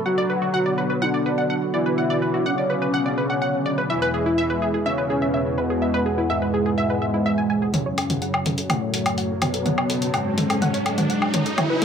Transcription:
Already playing: A4 E5 B5 C#6
0.06 B2 D3 F#3 B3 F#4 F#5
0.18 D5
0.30 B4
0.36 F#4
0.42 F#4
0.54 F#5
0.66 D5
0.78 B4
0.90 B4
1.02 D4 F#5
1.14 D5
1.26 B4
1.38 F#5
1.50 F#5
1.60 D6
1.74 E4 D5
1.86 B4
1.98 F#5
2.10 D5
2.22 B4
2.34 F#4
2.46 C#4 F#5
2.58 D5
2.70 B4
2.82 B4
2.94 F#5
3.06 D5
3.18 B4
3.30 F#5
3.42 F#5
3.66 D5
3.78 B4
3.90 E2 G#3 E4 E5
4.02 B4
4.14 G#4
4.24 E4 B4
4.38 E5
4.50 B4
4.62 G#4
4.74 G#4
4.86 C#4 E5 F#5
4.98 B4
5.10 G#4
5.22 E5
5.34 E5
5.39 G#5
5.58 B3 B4
5.70 G#4
5.82 E5
5.94 B4
6.06 G#4
6.18 E4
6.30 G#3 E5
6.42 B4
6.54 G#4
6.66 G#4
6.78 E5
6.90 B4
7.02 E5
7.14 E4
7.26 E5
7.38 G#5
7.50 G#5
7.62 G#4
7.74 F#2 C#3 F#3 C#4 F#4 F#5, closed hi-hat, mid tom, riser
7.86 C#5
7.98 A4, open hi-hat, low woodblock
8.10 F#4 C#5, closed hi-hat, mid tom
8.22 F#5, closed hi-hat
8.34 C#5, low woodblock
8.46 A4, open hi-hat, mid tom
8.58 A4, closed hi-hat
8.70 A3 F#5, closed hi-hat, mid tom, low woodblock
8.82 C#5
8.94 A4, open hi-hat
9.06 F#5, closed hi-hat, low woodblock
9.13 A5
9.18 F#5, open hi-hat
9.42 B3 C#5, open hi-hat, mid tom, low woodblock
9.54 A4, closed hi-hat
9.66 F#5, closed hi-hat, mid tom
9.78 C#5, low woodblock
9.90 A4, open hi-hat
10.02 F#4, closed hi-hat
10.14 G#3 F#5, closed hi-hat, low woodblock
10.26 C#5
10.38 A4, open hi-hat, mid tom
10.50 A4, closed hi-hat, low woodblock
10.62 F#5, closed hi-hat, mid tom
10.74 C#5, open hi-hat
10.86 A4, open hi-hat, low woodblock
10.98 F#5, closed hi-hat, mid tom
11.10 F#5, closed hi-hat
11.22 low woodblock
11.34 C#5, open hi-hat, mid tom
11.46 A4, closed hi-hat
11.58 B3 E4 A4 C#5, closed hi-hat, mid tom, low woodblock
11.70 B4

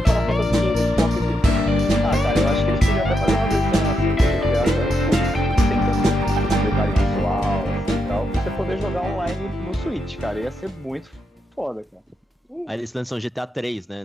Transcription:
0.05 A#1 A#2 D3 F3 A#3 D4 F4 A#4 D5 E5, kick, closed hi-hat, tambourine
0.28 A#1 D5, tambourine
0.42 tambourine
0.50 A#1 F3 A#3 D4 A#4, snare, closed hi-hat
0.55 tambourine
0.74 A#1 F3 A#3 D4 A#4, tambourine
0.97 A#1 F3 A#3 D4 A#4, snare, closed hi-hat
1.11 tambourine
1.20 A#1 A#3 D4 A#4
1.24 F3
1.43 G1 G2 D3 G3 A#3 D4 G4 A#4 D5 E5, kick, crash, tambourine
1.66 G1 D5
1.79 tambourine
1.89 G1 G3 A#3 D4 G4, snare, closed hi-hat
2.11 G1 G3 A#3 D4 G4 D5, tambourine
2.35 G1 G2 D3 G3 A#3 D4 G4, snare, closed hi-hat
2.47 tambourine
2.58 G1 G3 A#3 D4 G4
2.79 G1 G3 C4 E4 G4 C5 E5, kick, closed hi-hat, tambourine
3.05 G1 G5
3.17 tambourine
3.27 G1 G3 C4 E4 G4, snare, closed hi-hat, tambourine
3.50 G1 C4 E4 G4, tambourine
3.73 G1 G3 C4 E4 G4, snare, closed hi-hat
3.85 tambourine
3.95 G1 C4 E4 G4
4.18 F1 F3 C4 D4 F4 A4 C5 D5 E5, kick, closed hi-hat, tambourine
4.43 F1 D5
4.54 tambourine
4.64 F1 F3 C4 D4 A4 C5, snare, closed hi-hat
4.88 F1 C4 D4 A4, tambourine
5.11 F1 F3 C4 D4 A4 F5, snare, closed hi-hat
5.24 tambourine
5.33 F1 C4 D4 A4 G5
5.56 G1 G2 D3 G3 A#3 D4 G4 A#4 D5, kick, closed hi-hat, tambourine
5.81 G1, tambourine
5.93 tambourine
6.03 G1 G3 A#3 D4 G4 G5, snare, closed hi-hat
6.22 D4 G4 A#5
6.26 G1 G3 A#3 D4, tambourine
6.31 G3 A#3
6.37 G5, tambourine
6.49 G1 G2 D3 G3 A#3 D4 G4 G5, snare, closed hi-hat
6.53 A#3 D4 G4
6.72 G1 G3 A#3 D4 G4
6.93 G1 G2 D3 G3 A#3 D4 G4 E5, kick, ride
6.98 G3 F5
7.13 C5
7.19 G1 G3 A#3 D4 G4
7.29 A#4
7.42 G1 G3 A#3 D4 G4 F5, ride
7.59 C5
7.64 G1 G2 D3 G3 A#3 D4 G4
7.75 A#4
7.86 G1 G3 A#3 D4 G4 E5, snare, ride
7.90 F5
8.05 C5
8.10 G1 G3 A#3 D4 G4
8.22 A#4
8.33 G1 G3 C4 E4 G4 F#5, kick, ride
8.37 G5
8.50 C5
8.56 G1 C4 E4 G4
8.68 A#4
8.79 G1 G3 C4 E4 G4, ride
9.02 G1 G3 C4 E4 G4
9.07 C4
9.26 G1 G3 C4 E4 G4, snare, ride
9.48 G1 C4 E4 G4
9.70 F1 F3 C4 D4 A4, kick, ride
9.95 F1 C4 D4 A4
10.18 F1 F3 C4 D4 A4, ride
10.42 F1 F3 C4 D4 A4
10.47 C4
10.65 F1 F3 C4 D4 A4, snare, ride
10.89 A1 C4 D4 A4
11.12 A#1 A#2 D3 F3 A#3 D4 A#4, kick, ride
11.34 A#1 F3 A#3 D4 A#4
11.58 A#1 F3 A#3 D4 A#4, ride
11.81 A#1 A#2 D3 F3 A#3 D4 A#4
12.05 A#1 F3 A#3 D4 A#4, snare, ride
12.28 A#1 F3 A#3 D4 A#4, snare
12.46 snare

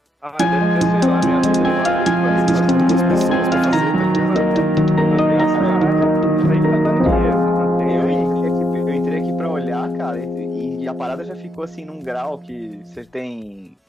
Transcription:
0.39 F3 G#5, closed hi-hat
0.60 G#3
0.81 F3, closed hi-hat
1.02 C4, closed hi-hat
1.22 F3, closed hi-hat
1.43 F3 G#3, closed hi-hat
1.54 closed hi-hat
1.65 C4 G#5
1.85 F4 F5, closed hi-hat
2.06 F3 G#5, closed hi-hat
2.27 G#3
2.48 F3, closed hi-hat
2.68 C4, closed hi-hat
2.89 F3, closed hi-hat
3.10 F3 G#3
3.21 closed hi-hat
3.31 C4 G#5
3.52 F4 F5, closed hi-hat
3.64 closed hi-hat
3.73 D#3 A#5, closed hi-hat
3.94 F#3
4.15 D#3, closed hi-hat
4.35 A#3 D#4, closed hi-hat
4.56 D#3, closed hi-hat
4.77 D#3 F#3, closed hi-hat
4.88 closed hi-hat
4.98 A#3 A#5
5.19 D#4 D#5, closed hi-hat
5.40 D#3 A#5, closed hi-hat
5.60 F#3
5.81 D#3, closed hi-hat
6.02 A#3 D#4, closed hi-hat
6.23 D#3, closed hi-hat
6.44 D#3 F#3
6.54 closed hi-hat
6.64 A#3 A#5
6.85 D#4 D#5, closed hi-hat
6.97 F3 C4, closed hi-hat
7.04 G#3 F4, kick, snare, open hi-hat
7.08 C4
7.12 F4 G#4

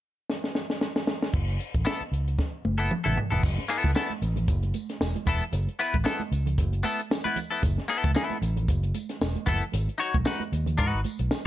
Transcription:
0.30 snare
0.44 snare
0.55 snare
0.70 snare
0.81 snare
0.96 snare
1.07 snare
1.22 snare
1.34 F#1, kick, crash
1.60 closed hi-hat
1.74 A1, kick, closed hi-hat
1.85 B3 E4 A4, snare
2.01 muted fingered electric bass stroke
2.12 C#2, closed hi-hat
2.28 closed hi-hat
2.39 kick, snare
2.65 F#1, high tom
2.78 B3 E4 A4
2.91 muted fingered electric bass stroke, mid tom
3.04 A1 B3 E4 A4, mid tom
3.17 floor tom
3.30 E1 B3 E4 A4, floor tom
3.43 F#1, kick, crash, tambourine
3.58 snare, muted conga
3.68 B3 E4 A4, closed hi-hat, tambourine
3.84 C#2, kick, closed hi-hat, high conga
3.95 B3 E4 A4, snare, tambourine, muted conga
4.10 closed hi-hat, high conga
4.22 A1, closed hi-hat, tambourine
4.36 closed hi-hat, low conga
4.48 F#1, kick, closed hi-hat, tambourine, muted conga
4.63 closed hi-hat, muted conga
4.74 closed hi-hat, tambourine, high conga
4.89 snare, closed hi-hat
5.00 E1, snare, tambourine
5.16 closed hi-hat, muted conga, high conga
5.26 E1 B3 E4 A4, kick, closed hi-hat, tambourine, low conga
5.41 closed hi-hat
5.52 F#1, closed hi-hat, tambourine, muted conga
5.67 closed hi-hat, muted conga
5.79 B3 E4 B4, closed hi-hat, tambourine
5.94 A1, kick, closed hi-hat, high conga
6.04 B3 E4 A4, snare, tambourine, muted conga
6.20 closed hi-hat, muted conga, high conga
6.32 C#2, closed hi-hat, tambourine
6.46 closed hi-hat, low conga
6.58 F#1, kick, closed hi-hat, tambourine
6.72 closed hi-hat, muted conga
6.83 B3 E4 A4, closed hi-hat, tambourine, high conga
6.99 closed hi-hat
7.10 snare, tambourine, muted conga
7.24 B3 E4 B4, closed hi-hat, muted conga, high conga
7.36 closed hi-hat, tambourine, low conga
7.51 B3 E4 A4, closed hi-hat
7.62 F#1, kick, closed hi-hat, tambourine, muted conga
7.77 snare, muted conga
7.88 B3 E4 A4, closed hi-hat, tambourine
8.04 C#2, kick, closed hi-hat, high conga
8.14 B3 E4 A4, snare, tambourine, muted conga
8.30 high conga
8.42 A1, closed hi-hat, tambourine
8.56 closed hi-hat, low conga
8.68 F#1, kick, closed hi-hat, tambourine
8.83 closed hi-hat, muted conga
8.94 closed hi-hat, tambourine, high conga
9.09 snare, closed hi-hat
9.21 E1, snare, tambourine
9.36 closed hi-hat, muted conga, high conga
9.46 F#1 B3 E4 A4, kick, closed hi-hat, tambourine, low conga
9.61 closed hi-hat
9.72 G#1, closed hi-hat, tambourine, muted conga
9.88 closed hi-hat, muted conga
9.98 D#4 F#4 C#5, closed hi-hat, tambourine
10.14 B1, kick, closed hi-hat, high conga
10.25 D#4 F#4 B4, snare, tambourine
10.40 closed hi-hat, muted conga, high conga
10.52 D#2, closed hi-hat, tambourine
10.66 closed hi-hat, low conga
10.78 G#2 D#4 F#4 B4, kick, closed hi-hat, tambourine, muted conga
10.93 G#1
11.04 closed hi-hat, tambourine, high conga
11.19 B1, closed hi-hat
11.31 snare, tambourine

